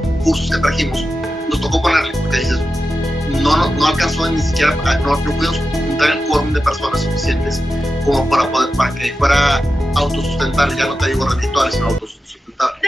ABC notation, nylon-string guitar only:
X:1
M:4/4
L:1/16
Q:"Swing 16ths" 1/4=100
K:E
V:1 name="Nylon-string guitar"
E G z E B z E4 z2 G E B2 | E G z E B z E4 z2 G E B2 | E G z E B z E4 z2 G E B2 | E G z E B z E4 z2 G E B2 |
E G z E B z E4 z2 G E B2 |]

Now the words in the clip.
cursos que trajimos, nos tocó ponerle, porque dices, no, no, alcanzó ni siquiera, no, no pudimos juntar el quórum de personas suficientes como para poder, para que fuera autosustentable, ya no te digo redituable, sino autosustentable.